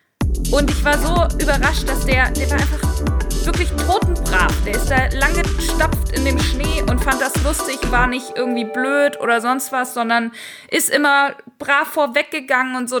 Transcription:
0.21 E1 A4, kick, cabasa
0.34 D5, closed hi-hat, cabasa
0.45 open hi-hat, cabasa
0.58 G1, closed hi-hat, cabasa
0.69 kick, snare, cabasa
0.82 closed hi-hat
0.92 E1 E4 F#4 G4 B4, open hi-hat, cabasa
1.06 E1, closed hi-hat, cabasa
1.16 kick, cabasa
1.30 closed hi-hat, cabasa
1.40 E1 G4, open hi-hat, cabasa
1.54 E1, closed hi-hat, cabasa
1.64 kick, snare, cabasa
1.77 cross-stick, closed hi-hat
1.88 E4 F#4 G4 B4, cross-stick, open hi-hat, cabasa
2.01 E1, closed hi-hat, cabasa
2.12 kick, cabasa
2.25 closed hi-hat, cabasa
2.35 D2, open hi-hat, cabasa
2.49 closed hi-hat, cabasa
2.59 kick, snare, cabasa
2.73 closed hi-hat
2.83 D2 E4 F#4 G4 B4, kick, open hi-hat, cabasa
2.97 closed hi-hat, cabasa
3.07 E4 F#4 G4 B4, kick, cabasa
3.20 E1, cross-stick, closed hi-hat, cabasa
3.31 open hi-hat, cabasa
3.44 E1, closed hi-hat, cabasa
3.54 D2, kick, snare, cabasa
3.68 closed hi-hat
3.78 E4 F#4 G4 B4, open hi-hat, cabasa
3.92 closed hi-hat, cabasa
4.02 E1, kick, cabasa
4.16 closed hi-hat, cabasa
4.26 open hi-hat, cabasa
4.39 G1, closed hi-hat, cabasa
4.50 kick, snare, cabasa
4.63 closed hi-hat
4.73 E1 E4 F#4 G4 B4, open hi-hat, cabasa
4.87 E1, closed hi-hat, cabasa
4.97 kick, cabasa
5.11 closed hi-hat, cabasa
5.21 E1, open hi-hat, cabasa
5.35 E1 G4, closed hi-hat, cabasa
5.45 kick, snare, cabasa
5.58 E4, cross-stick, closed hi-hat
5.69 E4 F#4 G4 B4, cross-stick, open hi-hat, cabasa
5.82 E1, closed hi-hat, cabasa
5.92 kick, cabasa
6.06 closed hi-hat, cabasa
6.16 D2 E4, open hi-hat, cabasa
6.30 closed hi-hat, cabasa
6.40 E1, kick, snare, cabasa
6.54 closed hi-hat
6.64 E4 F#4 G4 B4, kick, open hi-hat, cabasa
6.77 G4, closed hi-hat, cabasa
6.88 E1 E4 F#4 G4 B4, kick, cabasa
7.01 cross-stick, closed hi-hat, cabasa
7.11 E4 F#4 G4 B4, open hi-hat, cabasa
7.25 closed hi-hat, cabasa
7.35 kick, snare, cabasa
7.49 closed hi-hat
7.59 E4 F#4 G4 B4, open hi-hat, cabasa
7.73 closed hi-hat, cabasa
7.83 E1 E4 F#4 G4 A4 B4, snare
7.91 D5
7.99 G5

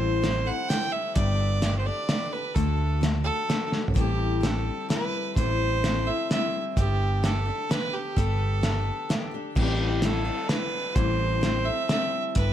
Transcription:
Already playing: A1 A2 E3 G3 C4 E4 A4 C5
0.22 G3 C4 E4 A4, snare, closed hi-hat
0.46 G3 C4 E4 A4 F#5
0.69 G3 C4 E4 A4 G5, snare, closed hi-hat
0.92 E5
1.15 G1 G3 B3 D4 G4 A4 D5, kick, closed hi-hat
1.61 B3 D4 G4 A4, snare, closed hi-hat
1.79 C5
1.85 D4 G4 A4 D5
2.09 B3 D4 G4 A4, snare, closed hi-hat
2.32 D4 G4 A4 B4
2.55 D2 D3 A3 D4 F#4 A4, kick, closed hi-hat
3.01 A3 D4 F#4 A4, snare, closed hi-hat
3.24 D4 F#4 A4
3.49 A3 D4 F#4 A4, snare, closed hi-hat
3.70 D4 F#4 A4, snare
3.88 floor tom
3.94 A1 A2 E3 G3 C4 E4 G4 A4, kick, closed hi-hat
4.41 G3 C4 E4 A4, snare, closed hi-hat
4.89 G3 C4 E4 A4 B4, snare, closed hi-hat
5.36 A1 A2 E3 G3 C4 E4 A4 C5, kick, closed hi-hat
5.83 G3 C4 E4 A4, snare, closed hi-hat
6.06 G3 C4 E4 A4 E5
6.30 G3 C4 E4 A4 E5, snare, closed hi-hat
6.76 G1 G3 B3 D4 G4 A4, kick, closed hi-hat
7.23 B3 D4 G4 A4, snare, closed hi-hat
7.46 D4 G4 A4
7.69 B3 D4 G4 A4 B4, snare, closed hi-hat
7.94 G4
8.16 G1 G3 B3 D4 G4 A4, kick, closed hi-hat
8.61 B3 D4 G4 A4, snare, closed hi-hat
9.09 B3 D4 G4 A4, snare, closed hi-hat
9.31 D4 G4 A4
9.55 A1 A2 E3 G3 C4 E4 G4 A4, kick, crash
10.02 G3 C4 E4 A4, snare, closed hi-hat
10.25 G3 C4 E4 A4
10.48 G3 C4 E4 B4, snare, closed hi-hat
10.52 A4
10.95 A1 A2 E3 G3 C4 E4 A4 C5, kick, closed hi-hat
11.41 G3 C4 E4 A4, snare, closed hi-hat
11.65 C4 E4 A4 E5
11.69 G3
11.89 G3 C4 E4 A4 E5, snare, closed hi-hat
12.35 G1 G3 B3 D4 G4 A4 B4, kick, closed hi-hat

